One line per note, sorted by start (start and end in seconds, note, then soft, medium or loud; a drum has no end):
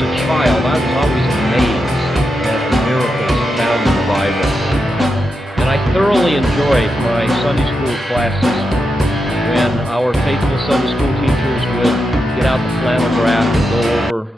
0.00 0.11 F1 loud
0.00 0.16 F2 loud
0.00 0.17 C3 loud
0.00 0.17 F3 loud
0.00 2.11 F4 medium
0.00 2.12 A4 medium
0.00 2.13 C5 medium
0.17 0.39 C2 loud
0.17 0.45 F2 medium
0.17 0.45 C3 loud
0.17 0.45 F3 loud
0.17 ride medium
0.17 shaker loud
0.45 0.88 D2 loud
0.45 0.74 F2 medium
0.45 0.75 C3 medium
0.45 0.76 F3 medium
0.45 0.63 G5 loud
0.45 kick loud
0.45 snare loud
0.45 ride loud
0.45 shaker medium
0.62 1.47 A5 loud
0.75 1.03 F2 medium
0.75 1.04 C3 loud
0.75 1.04 F3 loud
0.75 ride medium
0.75 shaker loud
0.91 shaker soft
1.02 1.45 D2 medium
1.02 1.31 F2 loud
1.02 1.31 C3 loud
1.02 1.32 F3 loud
1.02 kick loud
1.02 ride loud
1.02 shaker medium
1.30 1.58 F2 medium
1.30 1.58 C3 loud
1.30 1.59 F3 medium
1.30 ride medium
1.30 shaker loud
1.46 1.59 G5 medium
1.58 2.01 C#2 loud
1.58 1.86 F2 loud
1.58 1.86 C3 medium
1.58 1.86 F3 loud
1.58 1.83 D5 loud
1.58 kick loud
1.58 snare loud
1.58 ride loud
1.58 shaker medium
1.84 2.14 F2 medium
1.84 2.14 C3 loud
1.84 2.14 F3 loud
1.84 2.13 A4 loud
1.84 ride medium
1.88 shaker medium
2.14 2.36 D2 loud
2.14 2.43 D3 loud
2.14 2.44 A3 medium
2.14 2.44 D4 loud
2.14 4.39 F#4 medium
2.14 4.40 A4 medium
2.14 4.41 D5 medium
2.14 kick loud
2.14 ride loud
2.14 shaker medium
2.43 2.65 A2 loud
2.43 2.71 D3 medium
2.43 2.72 A3 loud
2.43 2.72 D4 loud
2.43 ride medium
2.43 shaker loud
2.58 shaker soft
2.72 3.15 C3 loud
2.72 2.99 D3 medium
2.72 3.00 A3 loud
2.72 3.01 D4 medium
2.72 kick loud
2.72 snare loud
2.72 ride loud
2.72 shaker medium
2.85 3.00 D6 loud
2.99 3.28 D3 medium
2.99 3.28 A3 medium
2.99 3.29 D4 loud
2.99 3.13 C6 loud
2.99 ride medium
2.99 shaker loud
3.13 3.32 D6 medium
3.13 shaker soft
3.28 3.72 B2 loud
3.28 3.58 D3 loud
3.28 3.58 A3 loud
3.28 3.59 D4 loud
3.28 3.45 C#6 loud
3.28 kick loud
3.28 ride loud
3.28 shaker medium
3.44 3.57 C6 loud
3.56 3.85 D3 medium
3.56 3.86 A3 medium
3.56 3.86 D4 medium
3.56 3.73 A#5 loud
3.56 ride medium
3.56 shaker loud
3.72 3.85 F5 loud
3.85 4.29 F#1 loud
3.85 4.13 D3 medium
3.85 4.14 A3 medium
3.85 4.14 D4 loud
3.85 4.17 A#5 loud
3.85 kick loud
3.85 snare loud
3.85 ride loud
3.85 shaker medium
4.14 4.41 D3 medium
4.14 4.42 A3 medium
4.14 4.42 D4 loud
4.14 4.43 G5 medium
4.14 ride medium
4.14 shaker medium
4.33 shaker soft
4.41 4.70 G1 loud
4.41 4.70 G2 loud
4.41 4.69 D3 medium
4.41 4.69 G3 loud
4.41 5.84 D4 medium
4.41 kick loud
4.41 crash loud
4.41 crash medium
4.46 5.85 G4 medium
4.46 5.86 B4 medium
4.46 shaker medium
4.69 4.98 A1 loud
4.69 4.99 A2 medium
4.69 4.99 E3 loud
4.69 4.99 A3 loud
4.69 kick loud
4.74 shaker medium
4.89 shaker soft
4.99 5.27 G1 medium
4.99 5.23 G2 medium
4.99 5.23 D3 medium
4.99 snare loud
4.99 crash medium
5.04 shaker medium
5.32 shaker medium
5.46 shaker soft
5.57 5.84 G1 loud
5.57 5.85 G2 medium
5.57 5.86 D3 loud
5.57 5.86 G3 loud
5.57 kick loud
5.57 crash medium
5.57 shaker loud
5.86 6.39 B1 medium
5.86 6.43 B2 loud
5.86 6.43 F#3 loud
5.86 6.44 B3 medium
5.86 6.44 B3 loud
5.86 6.43 F#4 medium
5.86 6.44 B4 medium
5.86 kick loud
6.03 shaker soft
6.14 snare loud
6.14 crash medium
6.14 shaker loud
6.32 shaker soft
6.41 6.70 G1 loud
6.41 6.72 G2 medium
6.41 6.72 D3 loud
6.41 6.72 G3 loud
6.41 7.00 D4 medium
6.41 7.00 G4 medium
6.41 7.00 B4 medium
6.41 kick loud
6.41 crash loud
6.41 shaker medium
6.72 6.99 D2 loud
6.72 7.00 D3 loud
6.72 7.01 A3 loud
6.72 7.02 D4 loud
6.72 kick loud
6.72 crash medium
6.72 shaker loud
6.88 shaker soft
7.00 7.53 B1 loud
7.00 7.57 B2 loud
7.00 7.57 F#3 loud
7.00 7.58 B3 medium
7.00 7.58 B3 loud
7.00 7.57 F#4 medium
7.00 7.58 B4 medium
7.00 shaker medium
7.14 shaker soft
7.27 snare loud
7.27 crash medium
7.27 shaker loud
7.56 7.84 D2 medium
7.56 7.86 D3 loud
7.56 7.86 A3 loud
7.56 10.38 D4 medium
7.56 7.86 D4 loud
7.56 10.39 G4 medium
7.56 10.39 B4 medium
7.56 kick loud
7.56 shaker medium
7.73 shaker soft
7.85 muted distorted electric guitar stroke medium
7.85 muted fingered electric bass stroke soft
7.85 crash medium
7.85 shaker loud
8.02 shaker soft
8.16 8.42 G1 medium
8.16 8.38 G2 medium
8.16 8.38 D3 medium
8.16 shaker medium
8.30 shaker soft
8.42 8.70 G1 loud
8.42 8.72 G2 loud
8.42 8.72 D3 loud
8.42 8.72 G3 loud
8.42 snare loud
8.42 crash medium
8.42 shaker loud
8.59 shaker soft
8.72 8.98 D2 loud
8.72 9.00 D3 medium
8.72 9.00 A3 medium
8.72 9.00 D4 loud
8.72 kick loud
8.72 shaker medium
8.99 9.27 G1 loud
8.99 9.28 G2 loud
8.99 9.29 D3 loud
8.99 9.29 G3 loud
8.99 kick loud
8.99 crash medium
8.99 shaker loud
9.27 9.54 A1 loud
9.27 9.57 A2 loud
9.27 9.57 E3 loud
9.27 9.58 A3 loud
9.27 shaker medium
9.45 shaker soft
9.55 9.83 G1 medium
9.55 9.81 G2 medium
9.55 snare loud
9.55 crash medium
9.55 shaker loud
9.60 9.81 D3 medium
9.85 shaker medium
9.99 shaker soft
10.13 10.40 G1 loud
10.13 10.43 G2 medium
10.13 10.43 D3 loud
10.13 10.43 G3 loud
10.13 kick loud
10.13 crash medium
10.13 shaker medium
10.28 shaker soft
10.41 10.95 B1 loud
10.41 10.99 B2 loud
10.41 10.99 F#3 loud
10.41 10.99 B3 medium
10.41 10.99 F#4 medium
10.41 11.00 B4 medium
10.41 kick loud
10.41 shaker medium
10.56 shaker soft
10.70 snare loud
10.70 crash medium
10.70 shaker medium
10.86 shaker soft
10.99 11.26 G1 loud
10.99 11.27 G2 loud
10.99 11.27 D3 medium
10.99 11.28 G3 loud
10.99 11.57 D4 medium
10.99 11.57 G4 medium
10.99 11.57 B4 medium
10.99 kick loud
10.99 shaker medium
11.28 11.54 D2 loud
11.28 11.56 D3 medium
11.28 11.56 A3 loud
11.28 11.56 D4 loud
11.28 kick loud
11.28 crash medium
11.28 shaker medium
11.44 shaker soft
11.57 12.10 B1 loud
11.57 12.13 B2 medium
11.57 12.13 F#3 loud
11.57 12.13 B3 medium
11.57 12.13 B3 loud
11.57 12.14 F#4 medium
11.57 12.15 B4 medium
11.57 shaker medium
11.73 shaker soft
11.84 snare loud
11.84 crash medium
11.84 shaker medium
12.13 12.39 D2 loud
12.13 12.41 D3 loud
12.13 12.41 A3 medium
12.13 12.41 D4 loud
12.13 kick loud
12.17 12.42 B5 medium
12.29 shaker soft
12.41 13.51 A1 loud
12.41 13.54 A2 medium
12.41 13.55 E3 medium
12.41 13.55 A3 loud
12.41 13.53 E4 medium
12.41 kick loud
12.41 crash medium
12.41 shaker loud
12.45 13.55 A4 medium
12.45 13.29 E5 medium
12.45 12.70 A5 medium
12.55 shaker soft
12.69 shaker medium
12.77 13.00 G5 medium
12.84 shaker soft
12.98 snare medium
12.98 shaker medium
13.07 13.29 F#5 medium
13.07 snare medium
13.26 snare loud
13.26 shaker medium
13.30 13.55 E5 medium
13.40 snare medium
13.40 shaker soft
13.54 13.76 G1 loud
13.54 13.83 G2 loud
13.54 13.83 D3 medium
13.54 13.85 G3 loud
13.54 kick loud
13.54 crash loud
13.54 shaker medium
13.58 14.11 G4 medium
13.58 14.11 B4 medium
13.58 14.11 D5 loud
13.82 14.05 D2 loud
13.82 14.10 G2 medium
13.82 14.10 D3 medium
13.82 14.11 G3 loud
13.82 ride medium
13.82 shaker medium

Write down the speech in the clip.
a child, I was always amazed at the miracles found in the Bible. And I thoroughly enjoyed my Sunday school classes when our faithful Sunday school teachers would get out the flannel graph and go over